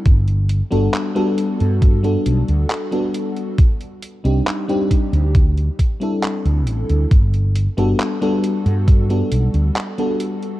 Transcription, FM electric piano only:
\new Staff \with { instrumentName = "FM electric piano" } { \time 4/4 \key g \major \tempo 4 = 68 r8. <g b d' fis' a'>8 <g b d' fis' a'>4 <g b d' fis' a'>4 <g b d' fis' a'>8. | r8. <g c' d' ees' g'>8 <g c' d' ees' g'>8. r8. <g c' d' e' a'>4~ <g c' d' e' a'>16 | r8. <g b d' fis' a'>8 <g b d' fis' a'>4 <g b d' fis' a'>4 <g b d' fis' a'>8. | }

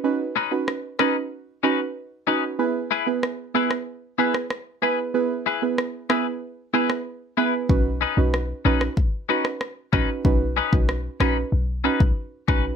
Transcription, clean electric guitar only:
\new Staff \with { instrumentName = "Clean electric guitar" } { \time 4/4 \key b \major \tempo 4 = 94 r8 <cis' dis' b'>16 r8. <cis' dis' b'>16 r8. <cis' dis' b'>16 r8. <cis' dis' b'>16 r16 | r8 <e' gis' b'>16 r8. <e' gis' b'>16 r8. <e' gis' b'>16 r8. <e' gis' b'>16 r16 | r8 <e' gis' b'>16 r8. <e' gis' b'>16 r8. <e' gis' b'>16 r8. <e' gis' b'>16 r16 | r8 <cis' dis' b'>16 r8. <cis' dis' b'>16 r8. <cis' dis' b'>16 r8. <cis' dis' b'>16 r16 |
r8 <cis' dis' b'>16 r8. <cis' dis' b'>16 r8. <cis' dis' b'>16 r8. <cis' dis' b'>16 r16 | }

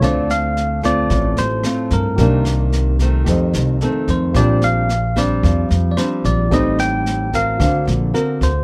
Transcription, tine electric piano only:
\new Staff \with { instrumentName = "Tine electric piano" } { \time 4/4 \key d \phrygian \tempo 4 = 111 d''8 f''4 d''4 c''4 bes'8~ | bes'8 r2 r8 a'8 c''8 | d''8 f''4 d''4 r16. d''32 c''8 d''8 | ees''8 g''4 f''4 r8 ais'8 c''8 | }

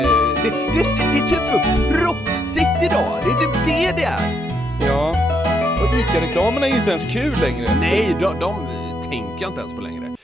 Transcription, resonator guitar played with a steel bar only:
\new Staff \with { instrumentName = "Resonator guitar played with a steel bar" } { \time 4/4 \key e \mixolydian \tempo 4 = 189 d''4. cis''8 b'8 cis''8 b'8 d''8 | e''8 fis''8 a''4. r4. | fis''8 e''4 e''8 d''8 cis''8 b'8 e''8~ | e''2. r4 |
fis''8 e''8 e''8 d''8 cis''8 b'4. | e''2. r4 | gis''1~ | gis''1 | }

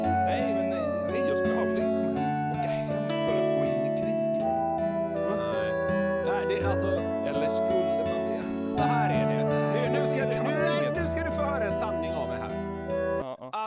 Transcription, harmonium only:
<<
  \new Staff \with { instrumentName = "Harmonium" } { \time 3/4 \key e \dorian \tempo 4 = 83 << { r2. | r2. | b'2. | a'2.~ |
a'2. | b'2. | } \\ { r2. | r2. | e'2.~ | e'2. |
d'2. | e'2. | } >> }
  \new Staff \with { instrumentName = "Harmonium" } { \clef bass \time 3/4 \key e \dorian r2. | r2. | g2. | fis2. |
fis2. | g2. | }
>>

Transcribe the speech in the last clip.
Nej men nej, nej, jag skulle aldrig komma hem. Åka hem för att gå in i krig. Va? Nej. Nej, det alltså, Eller skulle man det? så här är det. Nej, nu, nu, ska du, nu, nu ska du få höra en sanning av mig här. Ja, ja.